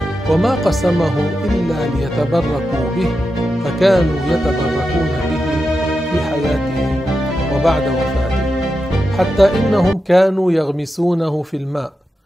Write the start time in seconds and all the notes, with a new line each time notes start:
Already playing: G3 D4 G4 A#4 D5 G5
0.10 G2
0.24 G1 G2 D4 A#4 D5 G5, taiko
0.41 G2
0.55 G1 G2 A#4 D5 G5
0.71 G2, taiko
0.87 G1 G2 A#4 D5 G5
1.03 G2
1.18 G1 G2 A#4 D5 G5
1.34 G2
1.48 A#1 A#2 F3 A#3 A#4 C#5 F5, taiko
1.65 A#2
1.80 A#1 A#2 A#4 C#5 F5
1.95 A#2, taiko
2.11 A#1 A#2 C4 A#4 C5 C#5 F5
2.27 A#2
2.32 C#4 C#5
2.41 A#1 A#2 A#4 C#5 F5, taiko
2.53 C4 C5
2.58 A#2
2.71 A#1 A#2 A#3 A#4 C#5 F5, taiko
2.89 A#2
3.03 A#1 A#2 A#4 C#5 F5
3.18 A#2, taiko
3.34 A#1 A#2 A#3 A#4 C#5 F5
3.51 A#2
3.65 A#1 A#2 A#4 C#5 F5
3.83 A#2
3.95 D#2 D#3 F#4 A#4 D#5 F#5, taiko
4.14 D#2
4.27 D#2 A#4 D#5
4.43 D#2, taiko
4.57 D#2 A#4 D#5
4.76 D#2
4.89 D#2 A#4 D#5, taiko
5.06 D#2
5.20 D#2 D#4 A#4 D#5, taiko
5.37 D#2
5.51 D#2 A#4 D#5
5.66 D#2, taiko
5.81 D#2 A#4 D#5
5.98 D#2
6.13 D#2 A#4 D#5
6.29 D#2
6.44 C2 E3 C4 G4 C5 E5 G5, taiko
6.59 C2
6.75 C2 C5 E5 G5
6.90 C2, taiko
7.06 C2 D4 C5 D5 E5 G5
7.22 C2
7.27 E4 E5
7.37 C2 C5 E5 G5, taiko
7.48 D4 D5
7.52 C2
7.67 C2 C4 C5 E5 G5, taiko
7.83 C2
7.98 C2 C5 E5 G5
8.14 C2, taiko
8.29 C2 C4 C5 E5 G5
8.45 C2
8.59 C2 C5 E5 G5
8.76 C2
8.91 G1 G2 D3 A#3 A#4 D5 G5, taiko
9.06 G2
9.21 G1 G2 D4 A#4 D5 G5
9.37 G2, taiko
9.52 G1 G2 C4 A#4 C5 D5 G5
9.68 G2
9.83 G1 G2 D4 A#4 D5 G5, taiko